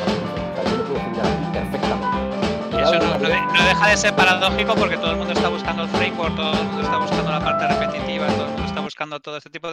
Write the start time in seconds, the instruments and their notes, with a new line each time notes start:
Already playing: clean electric guitar C5
0.01 snare
0.06 upright bass A1, clean electric guitar F2 D3, steel-string acoustic guitar F3 C4 F4 A4, upright piano C5 F5 A5, kick, snare, hi-hat pedal
0.24 steel-string acoustic guitar C4 F4 A4, upright piano C5 F5 A5, clean electric guitar D5, muted upright bass stroke, snare
0.36 upright bass F1, clean electric guitar F2 C3, steel-string acoustic guitar F3 C4 F4 A4, upright piano C5 F5 A5, kick, snare
0.54 steel-string acoustic guitar C4 F4 A4, clean electric guitar C5, upright piano C5 F5 A5, muted upright bass stroke, snare
0.61 snare
0.66 upright bass F1, clean electric guitar F2 C3 A4, steel-string acoustic guitar F3 C4 F4, upright piano C5 F5 A5, kick, snare, hi-hat pedal
0.83 steel-string acoustic guitar C4 F4 A4, clean electric guitar G4, upright piano C5 F5 A5, muted upright bass stroke, snare
0.94 upright bass G1, steel-string acoustic guitar G2 D3 F3 B3 F4 G4, upright piano B4 D5 G5, kick, snare
1.12 upright bass D2, steel-string acoustic guitar F3 B3 F4 G4, upright piano B4 D5 G5, snare
1.18 snare
1.24 upright bass D2, steel-string acoustic guitar G2 D3 F3 B3 F4 G4, clean electric guitar E3, upright piano B4 D5 G5, kick, snare, hi-hat pedal
1.42 steel-string acoustic guitar F3 B3 F4 G4, upright piano B4 D5 G5, snare
1.53 upright bass B1, clean electric guitar G2 D3, steel-string acoustic guitar F3 B3 F4 G4, upright piano B4 D5 G5, kick, snare
1.71 steel-string acoustic guitar F3 B3 F4 G4, upright piano B4 D5 G5, snare
1.77 snare
1.83 upright bass B1, steel-string acoustic guitar G2 D3 F3 B3 F4 G4, upright piano B4 D5 G5, kick, snare, hi-hat pedal
2.00 steel-string acoustic guitar F3 B3 F4 G4, upright piano B4 D5 G5, clean electric guitar B4, muted upright bass stroke, snare
2.12 upright bass C2, steel-string acoustic guitar C3 G3 C4 E4 G4, upright piano C5 E5 G5, clean electric guitar C5, kick, snare
2.29 steel-string acoustic guitar C4 E4 G4, upright piano C5 E5 G5, clean electric guitar D5, muted upright bass stroke, snare
2.37 steel-string acoustic guitar C3, snare
2.41 upright bass E2, steel-string acoustic guitar G3 C4 E4 G4, clean electric guitar A3, upright piano C5 E5 G5, kick, snare, hi-hat pedal
2.58 steel-string acoustic guitar C4 E4 G4, upright piano C5 E5 A5, clean electric guitar D5, snare
2.69 upright bass C2, clean electric guitar C3 E5, steel-string acoustic guitar G3 C4 E4 G4, upright piano C5 E5 G5, kick, snare
2.87 steel-string acoustic guitar C4 E4 G4, upright piano C5 E5 G5, muted upright bass stroke, snare
2.99 upright bass E2, steel-string acoustic guitar C3 G3 C4 E4, upright piano C5 E5 G5, clean electric guitar C5, kick, snare, hi-hat pedal
3.17 steel-string acoustic guitar C4 E4 G4, upright piano C5 E5 G5, snare
3.29 upright bass G1, steel-string acoustic guitar G2 D3 F3 B3 F4 G4, upright piano B4 D5 G5, clean electric guitar B4, kick, snare
3.46 upright bass D2, steel-string acoustic guitar F3 B3 F4 G4, upright piano B4 D5 G5, snare
3.54 snare
3.59 upright bass D2, steel-string acoustic guitar G2 D3 F3 F4, clean electric guitar E3 B4, upright piano B4 D5 G5, kick, snare, hi-hat pedal
3.76 steel-string acoustic guitar F3 B3 F4 G4, upright piano B4 D5 G5, snare
3.87 upright bass B1, clean electric guitar G2 D3 D5, steel-string acoustic guitar F3 B3 G4, upright piano B4 D5 G5, kick, snare
4.06 steel-string acoustic guitar F3 B3 F4 G4, upright piano B4 D5 G5, muted upright bass stroke, snare
4.17 upright bass G1, steel-string acoustic guitar G2 D3 F3 B3 F4 G4, upright piano B4 D5 G5, kick, snare, hi-hat pedal
4.35 steel-string acoustic guitar F3 B3 F4 G4, upright piano B4 D5 G5, muted upright bass stroke, snare
4.47 upright bass C2, steel-string acoustic guitar C3 G3 C4 E4 G4, upright piano C5 E5 G5, clean electric guitar C5, kick, snare
4.56 snare
4.65 steel-string acoustic guitar C4 E4 G4, upright piano C5 E5 G5, muted upright bass stroke, snare
4.71 snare
4.76 upright bass E2, steel-string acoustic guitar C3 G3 C4 E4 G4, clean electric guitar A3, upright piano C5 E5 A5, kick, snare, hi-hat pedal
4.92 steel-string acoustic guitar C4 E4 G4, upright piano C5 E5 G5, clean electric guitar D5, snare
5.05 upright bass C2, clean electric guitar C3, steel-string acoustic guitar G3 C4 E4, upright piano C5 E5 G5, kick, snare
5.23 steel-string acoustic guitar C4 E4 G4, clean electric guitar C5, upright piano C5 E5 G5, muted upright bass stroke, snare
5.35 upright bass E2, steel-string acoustic guitar C3 G3 C4 E4 G4, clean electric guitar A4, upright piano C5 E5 G5, kick, snare, hi-hat pedal
5.53 steel-string acoustic guitar C4 E4 G4, clean electric guitar G4, upright piano C5 E5 A5, snare
5.64 upright bass C2, steel-string acoustic guitar C3 G3 C4 E4 G4, upright piano C5 E5 A5, kick, snare
5.82 upright bass G2, steel-string acoustic guitar E4 G4, upright piano C5 E5 G5, snare
5.88 snare
5.92 upright bass G2, steel-string acoustic guitar C3 G3 C4 E4 G4, clean electric guitar A3, upright piano C5 E5 G5, kick, snare, hi-hat pedal
6.10 steel-string acoustic guitar C4 E4 G4, upright piano C5 E5 G5, muted upright bass stroke, snare
6.22 upright bass E2, clean electric guitar C3, steel-string acoustic guitar G3 C4 E4 G4, upright piano C5 E5, kick, snare
6.26 upright piano A5
6.41 steel-string acoustic guitar C4 E4 G4, upright piano C5 E5 G5, snare
6.47 snare
6.52 upright bass F#1, steel-string acoustic guitar C3 G3 C4 E4 G4, upright piano C5 E5 G5, kick, snare, hi-hat pedal
6.70 steel-string acoustic guitar C4 E4 G4, upright piano C5 E5 G5, muted upright bass stroke, snare
6.74 clean electric guitar A4
6.82 upright bass G1, steel-string acoustic guitar G2 D3 F3 B3 F4 G4, upright piano B4 D5 G5, clean electric guitar B4, kick, snare
6.99 steel-string acoustic guitar F3 B3 F4 G4, upright piano B4 D5 G5, clean electric guitar D5, muted upright bass stroke, snare
7.06 snare
7.11 upright bass B1, steel-string acoustic guitar G2 D3 F3 B3 F4 G4, clean electric guitar E3, upright piano B4 D5 G5, kick, snare, hi-hat pedal
7.28 steel-string acoustic guitar F3 B3 F4 G4, upright piano B4 D5 G5, clean electric guitar D5, muted upright bass stroke, snare
7.40 upright bass G1, clean electric guitar G2 D3 E5, steel-string acoustic guitar F3 B3 F4, upright piano B4 D5 G5, kick, snare
7.57 steel-string acoustic guitar F3 B3 F4 G4, upright piano B4 D5 G5, clean electric guitar F5, snare
7.64 snare
7.69 upright bass B1, steel-string acoustic guitar G2 D3 F3 B3 F4 G4, upright piano B4 D5 G5, clean electric guitar E5, kick, snare, hi-hat pedal
7.87 steel-string acoustic guitar F3 B3 F4 G4, upright piano B4 D5 E5, clean electric guitar D5, muted upright bass stroke, snare
7.98 upright bass C2, steel-string acoustic guitar C3 G3 C4 E4 G4, upright piano C5 E5 G5, clean electric guitar C5, kick, snare
8.16 upright bass G2, steel-string acoustic guitar C4 E4 G4, upright piano C5 E5 G5, snare
8.22 snare
8.28 upright bass G2, steel-string acoustic guitar C3 G3 C4 E4 G4, clean electric guitar A3, upright piano C5 E5 G5, kick, snare, hi-hat pedal
8.46 steel-string acoustic guitar C4 E4 G4, upright piano C5 E5 G5, muted upright bass stroke, snare
8.57 upright bass E2, clean electric guitar C3, steel-string acoustic guitar G3 C4 E4 G4, upright piano C5 E5 G5, kick, snare
8.75 steel-string acoustic guitar C4 E4 G4, upright piano C5 E5 G5, snare